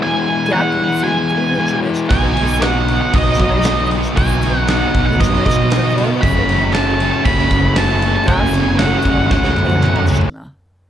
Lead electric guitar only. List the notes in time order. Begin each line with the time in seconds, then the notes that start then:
0.03 G#5
0.53 F#5
1.04 G#5
2.09 G#5
2.63 F#5
3.01 F#5
3.14 D#5
3.41 D#5
4.17 G#5
4.59 F#5
4.70 F#5
5.06 F#5
5.20 D#5
5.46 D#5
6.22 B5
6.74 A5
7.11 A5
7.24 B5
7.78 A5
8.16 A5
8.28 G#5
8.79 F#5
9.33 F#5